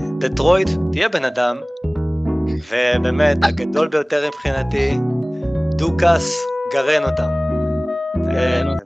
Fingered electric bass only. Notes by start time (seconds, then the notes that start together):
0.32 A#1
0.65 E2
1.84 D#2
1.96 D#2
2.93 E2
4.45 C#2
4.56 B1
4.78 C#2
4.90 B2
5.43 B1
5.55 D#2
5.87 E2
7.06 D#2
7.17 D#2
8.15 E2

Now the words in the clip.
דטרויט, תהיה בן אדם, ובאמת, הגדול ביותר מבחינתי, דוכס, גרן אותם. גרן אה, אותם.